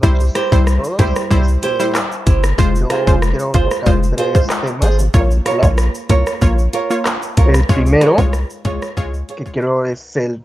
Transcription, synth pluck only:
\new Staff \with { instrumentName = "Synth pluck" } { \time 4/4 \key c \phrygian \tempo 4 = 94 <g e' c''>16 r8 <g e' c''>16 r8 <g e' c''>16 r16 <g e' c''>16 r8 <g e' c''>16 r4 | <aes f' c''>16 r8 <aes f' c''>16 r8 <aes f' c''>16 r16 <aes f' c''>16 r8 <aes f' c''>16 r4 | <bes f' des''>16 r8 <bes f' des''>16 r8 <bes f' des''>16 r16 <bes f' des''>16 r8 <bes f' des''>16 r4 | <aes f' des''>16 r8 <aes f' des''>16 r8 <aes f' des''>16 r16 <aes f' des''>16 r8 <aes f' des''>16 r4 | }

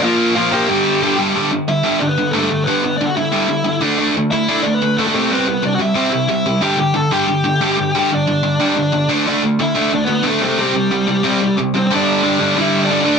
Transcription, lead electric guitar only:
\new Staff \with { instrumentName = "Lead electric guitar" } { \time 4/4 \key g \major \tempo 4 = 182 <f' f''>4 <f' f''>8 <g' g''>2 r8 | r4 <e' e''>4 <d' d''>16 <b b'>8. <a a'>16 <a a'>8. | <b b'>4 <d' d''>16 <fis' fis''>16 <e' e''>2 r8 | r4 <e' e''>4 <d' d''>16 <b b'>8. <a a'>16 <a a'>8. |
<b b'>4 <d' d''>16 <fis' fis''>16 <e' e''>4. <e' e''>4 | <g' g''>8 <g' g''>8 <a' a''>8 <g' g''>2~ <g' g''>8 | <g' g''>8 <d' d''>2. r8 | r4 <e' e''>4 <d' d''>16 <b b'>8. <a a'>8 <a a'>8 |
<g g'>2. r8 <c' c''>16 <c' c''>16 | <d' d''>2 <e' e''>8. <d' d''>8 <d' d''>8 r16 | }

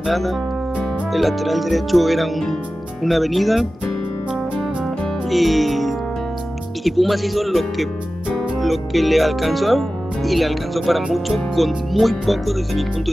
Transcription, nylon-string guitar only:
\new Staff \with { instrumentName = "Nylon-string guitar" } { \time 4/4 \key c \major \tempo 4 = 128 << { <g a e'>4 r8 <g a e'>4 <g a e'>4 <gis d'>8~ | <gis d'>4 <gis d' f'>4. r8 <gis d' f'>8 r8 | <g c' d'>4. <g c' d'>4 <g c' d'>4 <gis bes e'>8~ | <gis bes e'>4 <bes e'>2 <aes bes e'>4 |
\key f \minor <aes ees' g'>4 r8 <aes ees' g'>4. <aes ees' g'>4 | <fes a des'>4. <ees a des'>4. <dis a cis'>4 | <g c' f'>4 r8 <g c' f'>4. <g c' f'>8 r8 | } \\ { c2 g,2 | e2 b,2 | a,2 e2 | c2 r2 |
f2 c2 | ges,2 b,2 | des2 aes,2 | } >> }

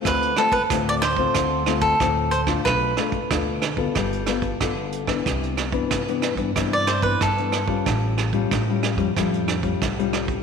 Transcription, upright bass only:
\new Staff \with { instrumentName = "Upright bass" } { \clef bass \time 4/4 \key g \mixolydian \tempo 4 = 92 d,8 r8 d,4 d,4 d,4 | b,,8 r8 d,4 g,,4 g,,4 | \key c \major c,4 c8. g,16 g,4 g,4 | a,,4 a,8. eis,16 eis,4 bis,,4 | }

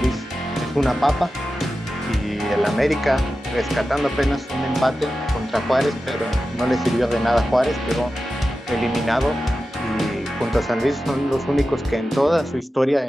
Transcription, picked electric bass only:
\new Staff \with { instrumentName = "Picked electric bass" } { \clef bass \time 4/4 \tempo 4 = 114 a,,16 r16 f,,8 ees,4 f,,16 r16 c,8 a,,8 f,,8 | f,,8 f,,16 f,8 des,4~ des,16 c,4~ c,16 c,16~ | c,16 r16 f,,8 ees,4 f,,16 r16 f,,16 f,,4~ f,,16 | f,,8 f,,16 f,8 des,4~ des,16 c,4~ c,16 c,16~ |
c,16 r16 f,,8 ees,4 f,,16 r16 f,,16 f,,4~ f,,16 | f,,16 r16 f,,4 f,,8 r16 f,,8 r8 f,8. | }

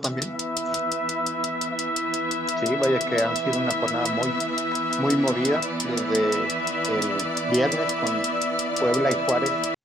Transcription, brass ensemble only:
\new Staff \with { instrumentName = "Brass ensemble" } { \time 4/4 \key c \major \tempo 4 = 172 r8. <e' b' e''>2.~ <e' b' e''>16~ | <e' b' e''>8. <e' b' e''>2.~ <e' b' e''>16~ | <e' b' e''>8. <e' b' e''>2.~ <e' b' e''>16~ | <e' b' e''>8. <e' b' e''>2 r8. <e' b' e''>16 <e' b' e''>16 |
r8. <e' b' e''>2.~ <e' b' e''>16~ | <e' b' e''>8. <e' b' e''>2.~ <e' b' e''>16~ | <e' b' e''>8. <e' b' e''>2.~ <e' b' e''>16 | }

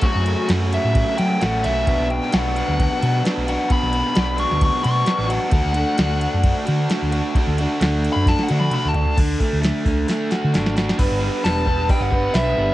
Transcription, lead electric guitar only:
\new Staff \with { instrumentName = "Lead electric guitar" } { \time 4/4 \key d \lydian \tempo 4 = 132 fis'4 r8 e''4 g''8 fis''8 e''8~ | e''8 g''8 fis''2 r8 fis''8 | b''4. cis'''8 cis'''8 cis'''4 fis''8~ | fis''2~ fis''8 r4. |
r4 \tuplet 3/2 { r4 b''8 a''8 fis''8 b''8 b''8 a''4 } | r1 | r4 a''4 g''16 fis''8. e''4 | }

